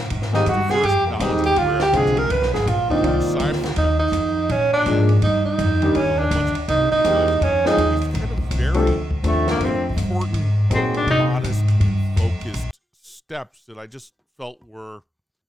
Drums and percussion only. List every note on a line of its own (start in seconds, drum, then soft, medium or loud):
0.10 ride medium
0.22 snare soft
0.34 snare soft
0.46 hi-hat pedal soft
0.46 ride medium
0.69 snare soft
0.83 ride medium
1.20 hi-hat pedal medium
1.20 ride medium
1.43 ride soft
1.56 ride medium
1.80 snare soft
1.80 ride soft
1.93 hi-hat pedal soft
1.93 ride medium
2.17 ride soft
2.30 ride medium
2.42 snare soft
2.55 snare soft
2.67 hi-hat pedal medium
2.67 ride medium
2.90 kick medium
2.90 ride soft
3.04 ride medium
3.40 hi-hat pedal medium
3.40 ride medium
3.52 snare soft
3.63 snare soft
3.63 ride soft
3.76 ride medium
4.13 hi-hat pedal medium
4.13 ride medium
4.49 ride medium
4.86 hi-hat pedal medium
4.86 ride medium
5.09 ride soft
5.22 ride medium
5.59 hi-hat pedal medium
5.59 ride medium
5.82 ride soft
5.95 ride medium
6.31 hi-hat pedal medium
6.31 ride medium
6.55 ride soft
6.68 ride medium
7.04 hi-hat pedal medium
7.04 ride medium
7.28 ride soft
7.42 ride medium
7.66 snare medium
7.78 hi-hat pedal medium
7.78 ride medium
8.01 ride soft
8.15 ride medium
8.38 kick medium
8.51 hi-hat pedal medium
8.51 ride medium
8.74 ride soft
8.87 ride medium
9.11 kick soft
9.24 hi-hat pedal soft
9.24 ride medium
9.48 snare medium
9.48 ride soft
9.61 ride medium
9.97 hi-hat pedal soft
9.97 ride medium
10.21 ride soft
10.34 ride medium
10.71 hi-hat pedal medium
10.71 ride medium
10.94 ride soft
11.07 ride medium
11.44 hi-hat pedal medium
11.44 ride medium
11.68 ride soft
11.81 ride medium
12.17 hi-hat pedal soft
12.17 ride medium
12.41 ride soft
12.54 ride medium